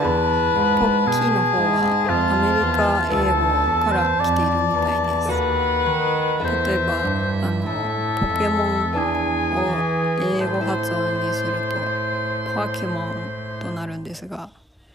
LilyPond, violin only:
\new Staff \with { instrumentName = "Violin" } { \time 3/4 \key a \minor \tempo 4 = 51 a''2 a''4 | a''2 fis''4 | e''4 e''4 gis''4 | c'''2. | }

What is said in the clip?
ポッキーの方はアメリカ英語から来ているみたいです。例えばあのポケモンを英語発音にするとポケモンとなるんですが